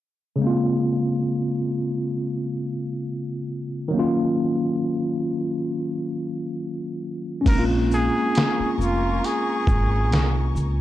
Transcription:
0.36 tine electric piano C#3 G#3
0.42 tine electric piano A#3 C4
0.47 tine electric piano F4
3.88 tine electric piano D#3 F#3
3.94 tine electric piano A#3 C#4
3.99 tine electric piano F4
7.41 tine electric piano G#3 C#4
7.46 upright bass A#1, tine electric piano A#3, string section A#4 G#5 A#5 C#6, muted trumpet A#4, kick, closed hi-hat, crash
7.52 tine electric piano D#4
7.59 tine electric piano F4
7.91 muted trumpet G#4, shaker
8.35 snare, closed hi-hat
8.60 muted upright bass stroke
8.78 upright bass F1, muted trumpet F4, shaker
9.24 muted trumpet G#4, closed hi-hat
9.67 upright bass G#1, kick, shaker
10.10 upright bass C2, snare, closed hi-hat
10.55 upright bass C#2, shaker

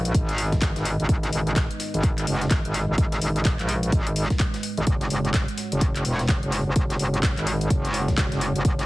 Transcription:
Already playing: wobble bass A#1, analog synth pad G#3 D#4 B4 D#5
0.05 closed hi-hat
0.14 wobble bass G#1, kick, closed hi-hat
0.29 closed hi-hat
0.38 closed hi-hat, open hi-hat
0.52 kick, snare, closed hi-hat
0.62 wobble bass G#1, kick, snare, clap, closed hi-hat
0.76 wobble bass G#1, snare, closed hi-hat
0.85 closed hi-hat, open hi-hat
1.00 wobble bass G#1, closed hi-hat
1.09 wobble bass G#1, kick, closed hi-hat
1.23 snare, closed hi-hat
1.33 wobble bass G#1, closed hi-hat, open hi-hat
1.47 closed hi-hat
1.56 kick, snare, clap, closed hi-hat
1.71 closed hi-hat
1.80 snare, closed hi-hat, open hi-hat
1.94 wobble bass G#1, closed hi-hat
2.03 kick, closed hi-hat
2.18 clap, closed hi-hat
2.27 wobble bass F#1, closed hi-hat, open hi-hat
2.41 snare, closed hi-hat
2.51 wobble bass G#1, kick, snare, clap, closed hi-hat
2.65 wobble bass G#1, closed hi-hat
2.74 snare, closed hi-hat, open hi-hat
2.89 wobble bass G#1
2.98 wobble bass G#1, kick, closed hi-hat
3.12 snare, closed hi-hat
3.22 wobble bass G#1, closed hi-hat, open hi-hat
3.36 closed hi-hat
3.45 kick, snare, clap, closed hi-hat
3.59 wobble bass A#1, clap, closed hi-hat
3.69 closed hi-hat, open hi-hat
3.83 closed hi-hat
3.92 wobble bass G#1, kick, closed hi-hat
4.07 closed hi-hat
4.16 closed hi-hat, open hi-hat
4.30 kick, snare, closed hi-hat
4.39 kick, snare, clap, closed hi-hat
4.54 snare, closed hi-hat
4.63 closed hi-hat, open hi-hat
4.77 wobble bass G#1, closed hi-hat
4.87 wobble bass F#1, analog synth pad F#4 C#5 F#5, kick, closed hi-hat
5.01 snare, closed hi-hat
5.10 wobble bass F#1, closed hi-hat, open hi-hat
5.25 closed hi-hat
5.34 kick, snare, clap, closed hi-hat
5.48 closed hi-hat
5.58 snare, closed hi-hat, open hi-hat
5.72 wobble bass F#1, closed hi-hat
5.81 kick, closed hi-hat
5.96 clap, closed hi-hat
6.05 wobble bass E1, closed hi-hat, open hi-hat
6.19 snare, closed hi-hat
6.29 wobble bass F#1, kick, snare, clap, closed hi-hat
6.43 wobble bass F#1, closed hi-hat
6.52 snare, closed hi-hat, open hi-hat
6.67 wobble bass F#1
6.76 wobble bass F#1, kick, closed hi-hat
6.90 snare, closed hi-hat
6.99 wobble bass F#1, closed hi-hat, open hi-hat
7.14 closed hi-hat
7.23 kick, snare, clap, closed hi-hat
7.38 wobble bass G#1, clap, closed hi-hat
7.47 closed hi-hat, open hi-hat
7.61 closed hi-hat
7.70 wobble bass F#1, kick, closed hi-hat
7.85 closed hi-hat
7.94 closed hi-hat, open hi-hat
8.08 kick, snare, closed hi-hat
8.18 wobble bass F#1, kick, snare, clap, closed hi-hat
8.32 wobble bass F#1, snare, closed hi-hat
8.41 closed hi-hat, open hi-hat
8.55 wobble bass F#1, closed hi-hat
8.65 wobble bass F#1, kick, closed hi-hat
8.79 snare, closed hi-hat

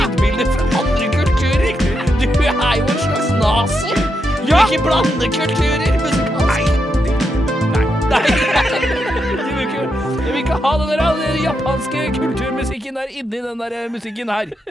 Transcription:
Already playing: string machine B2 E3 G#3 E4
0.05 analog polysynth B3 E4 G#4 B4, closed hi-hat
0.18 analog synth bass F1, string machine C3 F3 A3 F4, analog polysynth C4 F4 A4 C5, analog synth lead C5, kick, closed hi-hat
0.45 analog synth bass F1, closed hi-hat
0.59 analog synth bass F1, analog polysynth C4 F4 A4 C5, closed hi-hat
0.72 analog synth lead D5, snare, closed hi-hat
0.86 analog synth bass F1
0.99 closed hi-hat
1.12 analog synth bass F2, closed hi-hat
1.26 analog synth bass F1, analog synth lead C5, kick, closed hi-hat
1.40 analog synth bass F2
1.53 analog synth bass F1, analog polysynth C4 F4 A4 C5, kick, closed hi-hat
1.67 closed hi-hat
1.80 analog synth bass F1, snare, closed hi-hat
2.07 analog synth bass G1, string machine D3 G3 B3 G4, analog polysynth B3 D4 G4 B4, kick, closed hi-hat
2.21 closed hi-hat
2.34 analog synth lead D5, kick, closed hi-hat
2.61 analog synth bass G1, closed hi-hat
2.75 analog synth bass G1, analog polysynth B3 D4 G4 B4, closed hi-hat
2.88 analog synth lead E5, snare, closed hi-hat
3.02 analog synth bass G1
3.16 closed hi-hat
3.29 analog synth bass G2, closed hi-hat
3.42 analog synth bass G1, analog synth lead D5, kick, closed hi-hat
3.56 analog synth bass G2
3.69 analog synth bass G1, analog synth lead E5, closed hi-hat
3.83 closed hi-hat
3.96 analog synth bass G1, snare, closed hi-hat
4.24 analog synth bass G1, analog synth lead D5, closed hi-hat
4.37 analog polysynth B3 D4 G4 B4, closed hi-hat
4.50 analog synth bass A1, string machine C3 E3 A3 E4, analog polysynth C4 E4 A4 C5, analog synth lead C5, kick, closed hi-hat
4.78 analog synth bass A1, closed hi-hat
4.91 analog synth bass A1, analog polysynth C4 E4 A4 C5, closed hi-hat
5.05 snare, closed hi-hat
5.18 analog synth bass A1
5.32 analog synth lead A4, closed hi-hat
5.45 analog synth bass A2, closed hi-hat
5.58 analog synth bass A1, kick, closed hi-hat
5.72 analog synth bass A2
5.85 analog synth bass A1, analog polysynth C4 E4 A4 C5, analog synth lead E5, kick, closed hi-hat
5.99 closed hi-hat
6.12 analog synth bass A1, snare, closed hi-hat
6.40 analog synth bass A1, analog polysynth C4 E4 A4 C5, string machine E4, analog synth lead D5, kick, closed hi-hat
6.53 closed hi-hat
6.67 kick, closed hi-hat
6.94 analog synth bass A1, closed hi-hat
7.07 analog synth bass A1, analog polysynth C4 E4 A4 D5, closed hi-hat
7.21 snare, closed hi-hat
7.34 analog synth bass A1
7.48 analog synth lead C5, closed hi-hat
7.61 analog synth bass A2, closed hi-hat
7.75 analog synth bass A1, analog synth lead A4, kick, closed hi-hat
7.88 analog synth bass A2
8.02 analog synth bass A1, closed hi-hat
8.15 closed hi-hat
8.29 analog synth bass A1, analog synth lead C5, snare, closed hi-hat
8.56 analog synth bass A1, closed hi-hat
8.69 analog polysynth C4 E4 A4 C5, closed hi-hat
8.76 analog synth lead C5
8.83 analog synth bass C2, string machine C3 G3 C4 E4, analog polysynth C4 E4 G4 B4, analog synth lead B4
9.10 analog synth bass C2, analog polysynth C4 E4 G4 B4
9.23 analog synth bass C2
9.37 analog synth lead A4
9.50 analog synth bass C2
9.64 analog polysynth C4 E4 G4 B4
9.78 analog synth bass C3
9.91 analog synth bass C2, analog synth lead G4
10.05 analog synth bass C3
10.18 analog synth bass C2, analog synth lead B4
10.45 analog synth bass C2
10.72 analog synth bass C2
10.99 analog synth bass C2, analog polysynth C4 E4 G4 B4, analog synth lead D5
11.26 analog synth bass C2
11.40 analog synth bass C2, analog polysynth C4 E4 G4 B4
11.53 analog synth lead C5
11.67 analog synth bass C2, analog polysynth C4 E4 G4 C5
11.94 analog synth bass C3
12.07 analog synth bass C2, analog synth lead A4
12.21 analog synth bass C3
12.34 analog synth bass C2, analog synth lead G4
12.61 analog synth bass C2

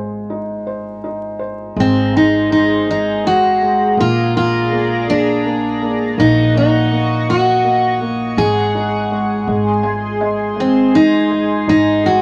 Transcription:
Already playing: upright bass G#1, felt piano G#3 C5
0.30 felt piano D#4
0.67 felt piano C5
1.04 felt piano D#4
1.39 felt piano C5
1.75 upright bass G#1, felt piano G#3, analog synth pad G#4 C5 A#5
1.80 steel-string acoustic guitar C4
2.13 felt piano G#3, steel-string acoustic guitar D#4
2.50 felt piano G#3, steel-string acoustic guitar D#4
2.87 felt piano G#3, steel-string acoustic guitar D#4
3.24 felt piano G#3, steel-string acoustic guitar F#4
3.62 felt piano G#3
3.96 upright bass A#1, felt piano A#3, analog synth pad G#4 D5 A#5
4.00 steel-string acoustic guitar F4
4.36 felt piano A#3, steel-string acoustic guitar F4
4.72 felt piano A#3
5.07 felt piano A#3, steel-string acoustic guitar D4
5.45 felt piano A#3
5.81 felt piano A#3
6.17 upright bass A#1, felt piano A#3, steel-string acoustic guitar D#4, analog synth pad F#4 D#5 C#6
6.54 felt piano A#3, steel-string acoustic guitar D#4
6.91 felt piano A#3
7.29 felt piano A#3, steel-string acoustic guitar F#4
7.64 felt piano A#3
8.01 felt piano A#3
8.37 upright bass G#1, felt piano G#3, steel-string acoustic guitar G#4, analog synth pad G#4 F#5
8.75 felt piano D#4
9.11 felt piano G#3
9.47 upright bass G#1, felt piano G#3, analog synth pad G#5 C6
9.83 felt piano G#3 G#5
10.21 felt piano G#3 D#5
10.56 felt piano G#3, steel-string acoustic guitar C4
10.93 felt piano G#3, steel-string acoustic guitar D#4
11.31 felt piano G#3
11.68 upright bass G#1, felt piano D#4, steel-string acoustic guitar D#4
12.04 felt piano G#3, steel-string acoustic guitar F#4

